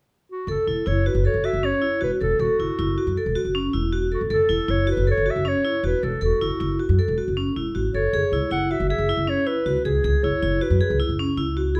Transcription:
0.32 clarinet F#4
0.47 upright bass F#1, vibraphone A4, clarinet A4
0.67 upright bass E1, vibraphone E4
0.86 upright bass F#1, vibraphone E4, clarinet C#5
1.06 vibraphone F#4, clarinet B4
1.15 upright bass F#1
1.25 vibraphone A4, clarinet C#5
1.34 upright bass F#1
1.44 vibraphone F#4, clarinet E5
1.53 upright bass F#1
1.63 vibraphone C#4, clarinet C#5
1.82 vibraphone E4
2.01 upright bass E1, vibraphone F#4, clarinet B4
2.21 upright bass E1, vibraphone A4, clarinet A4
2.39 upright bass E1, clarinet F#4, vibraphone A4
2.59 upright bass F#1, vibraphone E4
2.79 upright bass F#1, vibraphone E4
2.98 vibraphone F#4
3.07 upright bass F#2
3.17 vibraphone A4
3.26 upright bass E1
3.36 vibraphone F#4
3.45 upright bass F#1
3.55 vibraphone C#4
3.73 upright bass E1, vibraphone E4
3.93 vibraphone F#4
4.12 clarinet F#4, vibraphone A4
4.21 upright bass F#1
4.30 upright bass F#1, vibraphone A4, clarinet A4
4.49 upright bass E1, vibraphone E4
4.68 upright bass F#1, vibraphone E4, clarinet C#5
4.87 vibraphone F#4
4.91 clarinet B4
4.97 upright bass F#1
5.07 vibraphone A4
5.11 clarinet C#5
5.17 upright bass F#1
5.26 vibraphone F#4
5.30 clarinet E5
5.36 upright bass F#1
5.45 vibraphone C#4, clarinet C#5
5.65 vibraphone E4
5.83 upright bass E1, vibraphone F#4, clarinet B4
6.03 upright bass E1, vibraphone A4, clarinet A4
6.21 upright bass E1, clarinet F#4, vibraphone A4
6.41 upright bass F#1, vibraphone E4
6.60 upright bass F#1, vibraphone E4
6.79 vibraphone F#4
6.89 upright bass F#2
6.99 vibraphone A4
7.08 upright bass E1
7.18 vibraphone F#4
7.28 upright bass F#1
7.37 vibraphone C#4
7.56 upright bass E1, vibraphone E4
7.75 upright bass G#1, vibraphone F#4
7.94 upright bass F#1, vibraphone A4, clarinet C#5
8.13 upright bass F#1, vibraphone G#4
8.32 upright bass C#2, vibraphone E4
8.51 upright bass F#1, vibraphone E4, clarinet F#5
8.71 vibraphone F#4, clarinet E5
8.80 upright bass F#1
8.89 vibraphone G#4, clarinet E5
8.98 upright bass F#1
9.09 vibraphone E4
9.17 upright bass F#1
9.28 vibraphone C#4, clarinet C#5
9.47 vibraphone E4, clarinet B4
9.66 upright bass C#2, vibraphone F#4
9.84 upright bass C#2, clarinet G#4, vibraphone G#4
10.04 upright bass C#2, vibraphone G#4
10.23 upright bass F#1, vibraphone E4, clarinet C#5
10.42 upright bass F#1, vibraphone E4
10.61 vibraphone F#4, clarinet B4
10.70 upright bass F#2
10.81 vibraphone G#4
10.90 upright bass C#2
11.00 vibraphone E4
11.09 upright bass F#1
11.19 vibraphone C#4
11.37 upright bass C#2, vibraphone E4
11.57 vibraphone F#4
11.75 clarinet E4, vibraphone G#4

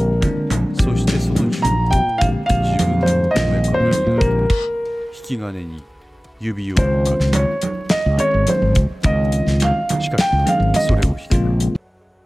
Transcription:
Already playing: fretless electric bass A#1, tine electric piano D3 G#3 A#3 C4 G4, grand piano A#4
0.20 tine electric piano D3 G#3 A#3 C4 D4, kick, closed hi-hat, muted conga, low conga
0.37 muted fretless electric bass stroke
0.50 fretless electric bass A#1, closed hi-hat, high conga
0.77 fretless electric bass A#1, tine electric piano E3 G3 A#3 C4 G4, kick, closed hi-hat
1.07 snare, closed hi-hat
1.35 fretless electric bass A#2, closed hi-hat, high conga
1.52 snare
1.62 fretless electric bass A#1, grand piano A#5, closed hi-hat, high conga
1.91 grand piano G5, kick, closed hi-hat, muted conga
2.07 muted fretless electric bass stroke
2.18 fretless electric bass A#1, tine electric piano D3 G#3 A#3 C4 G4, grand piano F5, kick, closed hi-hat
2.22 muted conga
2.46 fretless electric bass A#1, tine electric piano D3 G#3 A#3 G4, grand piano F5, kick, closed hi-hat
2.50 tine electric piano C4
2.79 fretless electric bass F2, closed hi-hat, high conga
3.03 grand piano C5, high conga
3.07 closed hi-hat
3.31 tine electric piano D#3 G3 A#3 C4, grand piano D#5
3.36 fretless electric bass A#1, tine electric piano F4, snare, closed hi-hat
3.64 closed hi-hat
3.74 grand piano C5
3.80 fretless electric bass A#2
3.91 muted fretless electric bass stroke, closed hi-hat, high conga
4.07 fretless electric bass A#2
4.18 fretless electric bass A#1, tine electric piano D3 G#3 A#3 C4 G4, grand piano A#4, kick, muted conga
4.22 closed hi-hat
4.50 kick, crash
6.76 fretless electric bass C#2, tine electric piano D#3 G#3 C4 C#4 F4, grand piano C5, kick, closed hi-hat, muted conga
7.05 closed hi-hat, muted conga
7.20 fretless electric bass C#2, snare
7.33 grand piano C#5, closed hi-hat, high conga
7.61 closed hi-hat, muted conga, high conga
7.89 grand piano D#5, snare, closed hi-hat, muted conga
8.06 fretless electric bass C#2
8.17 tine electric piano D#3 G#3 C4 C#4 G#4, grand piano C#5, closed hi-hat
8.34 fretless electric bass G#1
8.47 grand piano C5, closed hi-hat, high conga
8.62 fretless electric bass G#1
8.75 fretless electric bass C#2, kick, closed hi-hat
8.90 muted fretless electric bass stroke
9.03 fretless electric bass C#2, tine electric piano D#3 G#3 C4 C#4 F4, grand piano D#5, kick, closed hi-hat, muted conga
9.32 closed hi-hat, muted conga
9.47 fretless electric bass C#2, snare
9.60 grand piano F5, closed hi-hat, high conga
9.89 closed hi-hat, high conga, low conga
10.18 grand piano G5, snare, closed hi-hat, muted conga
10.32 fretless electric bass C#2
10.45 tine electric piano D#3 G#3 C4 C#4 G#4, grand piano F5, closed hi-hat, high conga
10.60 fretless electric bass G#1
10.74 grand piano D#5, muted fretless electric bass stroke, closed hi-hat, high conga
10.89 fretless electric bass G#1, kick
11.02 fretless electric bass C#2, kick, closed hi-hat
11.16 muted fretless electric bass stroke
11.30 fretless electric bass A#1, tine electric piano C#3 G#3 A#3 C4 F4, kick, closed hi-hat, muted conga
11.60 closed hi-hat, muted conga

